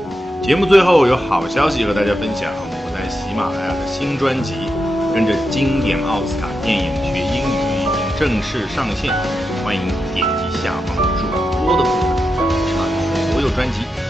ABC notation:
X:1
M:6/8
L:1/16
Q:3/8=54
K:F#m
V:1 name="French horn"
F6 E4 D2 | C2 B,2 B,2 C4 z2 | E6 D4- D B, | C8- C2 z2 |
C2 B,2 A,8 | F6 E6 |]
V:2 name="Grand piano"
z12 | z12 | z12 | z4 [cc']2 [dd']6 |
[ff']6 [ee']4 [dd']2 | [cc']2 [Bb]4 [cc']2 z4 |]
V:3 name="Grand piano" clef=bass
F,,2 F,2 C2 A,2 C2 F,2 | F,,2 E,2 C2 G,2 C2 E,2 | D,,2 F,2 B,2 F,2 B,2 F,2 | C,,2 ^E,2 C2 G,2 C2 E,2 |
F,,2 F,2 C2 F2 C2 F,2 | F,,2 E,2 C2 E2 C2 E,2 |]